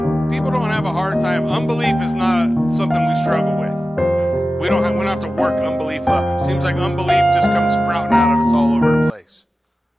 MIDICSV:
0, 0, Header, 1, 2, 480
1, 0, Start_track
1, 0, Tempo, 729927
1, 1219, Time_signature, 3, 2, 24, 8
1, 1219, Tempo, 706714
1, 3139, Tempo, 692042
1, 6204, End_track
2, 0, Start_track
2, 0, Title_t, "Grand piano"
2, 0, Program_c, 0, 0
2, 0, Control_c, 0, 64, 127
2, 0, Note_on_c, 0, 39, 52
2, 0, Note_on_c, 0, 58, 46
2, 0, Note_on_c, 0, 67, 62
2, 27, Note_on_c, 0, 51, 42
2, 252, Note_on_c, 0, 55, 44
2, 485, Note_off_c, 0, 51, 0
2, 495, Note_on_c, 0, 51, 39
2, 736, Note_on_c, 0, 75, 59
2, 747, Note_on_c, 0, 46, 41
2, 959, Note_off_c, 0, 67, 0
2, 964, Note_off_c, 0, 58, 0
2, 978, Note_off_c, 0, 51, 0
2, 988, Note_on_c, 0, 51, 37
2, 1191, Note_off_c, 0, 55, 0
2, 1196, Note_off_c, 0, 39, 0
2, 1207, Note_on_c, 0, 79, 65
2, 1208, Note_off_c, 0, 46, 0
2, 1214, Note_off_c, 0, 51, 0
2, 1218, Note_on_c, 0, 39, 43
2, 1227, Control_c, 0, 64, 0
2, 1232, Note_off_c, 0, 75, 0
2, 1341, Control_c, 0, 64, 127
2, 1457, Note_on_c, 0, 46, 35
2, 1701, Note_on_c, 0, 51, 40
2, 1933, Note_on_c, 0, 77, 62
2, 1954, Note_off_c, 0, 79, 0
2, 2173, Note_on_c, 0, 75, 57
2, 2179, Note_on_c, 0, 55, 45
2, 2183, Note_off_c, 0, 77, 0
2, 2391, Note_off_c, 0, 46, 0
2, 2630, Note_off_c, 0, 39, 0
2, 2632, Note_off_c, 0, 51, 0
2, 2644, Note_off_c, 0, 55, 0
2, 2657, Note_on_c, 0, 41, 45
2, 2663, Note_on_c, 0, 72, 64
2, 2667, Control_c, 0, 64, 0
2, 2669, Note_off_c, 0, 75, 0
2, 2775, Control_c, 0, 64, 127
2, 2898, Note_on_c, 0, 48, 42
2, 3127, Note_off_c, 0, 72, 0
2, 3137, Note_on_c, 0, 72, 61
2, 3147, Note_on_c, 0, 56, 50
2, 3623, Note_on_c, 0, 75, 71
2, 3629, Note_on_c, 0, 60, 52
2, 3640, Note_off_c, 0, 72, 0
2, 3839, Note_off_c, 0, 48, 0
2, 4076, Note_off_c, 0, 41, 0
2, 4081, Note_off_c, 0, 56, 0
2, 4092, Note_off_c, 0, 60, 0
2, 4101, Note_on_c, 0, 41, 58
2, 4102, Note_on_c, 0, 79, 81
2, 4113, Control_c, 0, 64, 0
2, 4118, Note_off_c, 0, 75, 0
2, 4219, Control_c, 0, 64, 127
2, 4340, Note_on_c, 0, 49, 42
2, 4578, Note_on_c, 0, 53, 53
2, 4807, Note_on_c, 0, 77, 82
2, 4830, Note_off_c, 0, 79, 0
2, 5028, Note_off_c, 0, 77, 0
2, 5043, Note_on_c, 0, 56, 54
2, 5053, Note_on_c, 0, 77, 83
2, 5256, Note_off_c, 0, 49, 0
2, 5496, Note_off_c, 0, 41, 0
2, 5498, Note_off_c, 0, 53, 0
2, 5500, Note_off_c, 0, 77, 0
2, 5509, Note_off_c, 0, 56, 0
2, 5511, Note_on_c, 0, 39, 58
2, 5522, Note_on_c, 0, 82, 84
2, 5533, Control_c, 0, 64, 0
2, 5659, Control_c, 0, 64, 127
2, 5756, Note_on_c, 0, 46, 44
2, 6004, Note_on_c, 0, 51, 45
2, 6012, Note_on_c, 0, 70, 70
2, 6026, Note_off_c, 0, 82, 0
2, 6204, Note_off_c, 0, 39, 0
2, 6204, Note_off_c, 0, 46, 0
2, 6204, Note_off_c, 0, 51, 0
2, 6204, Note_off_c, 0, 70, 0
2, 6204, End_track
0, 0, End_of_file